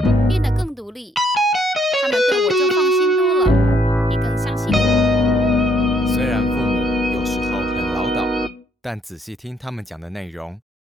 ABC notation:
X:1
M:12/8
L:1/16
Q:3/8=46
K:G#m
V:1 name="Electric slide guitar"
z6 b g f d c B G F F4 z6 | d24 |]
V:2 name="Tonewheel organ"
[B,DFA]4 z12 z2 [CE=GB]6 | [B,DFA]24 |]
V:3 name="Clean electric guitar"
[G,,F,B,D]2 z16 [=A,,=G,CE]2 z4 | [G,,F,B,D]24 |]
V:4 name="Upright bass" clef=bass
G,,,4 z12 z2 =A,,,6 | G,,,24 |]